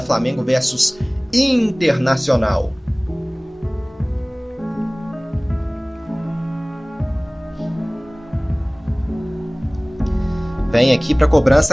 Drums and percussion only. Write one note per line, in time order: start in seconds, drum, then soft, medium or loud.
1.00 kick loud
2.33 kick medium
2.50 kick loud
2.88 kick medium
3.63 kick medium
4.00 kick loud
5.33 kick medium
5.50 kick loud
7.00 kick loud
8.33 kick medium
8.50 kick loud
8.88 kick medium
9.63 kick medium
10.00 kick loud
10.00 closed hi-hat medium
10.00 crash loud
10.21 closed hi-hat soft
10.38 closed hi-hat medium
10.59 closed hi-hat medium
10.75 clap loud
10.75 closed hi-hat medium
10.96 closed hi-hat soft
11.13 closed hi-hat medium
11.33 kick loud
11.33 closed hi-hat medium
11.50 kick loud
11.50 closed hi-hat medium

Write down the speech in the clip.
Flamengo versus Internacional. Vem aqui para cobrança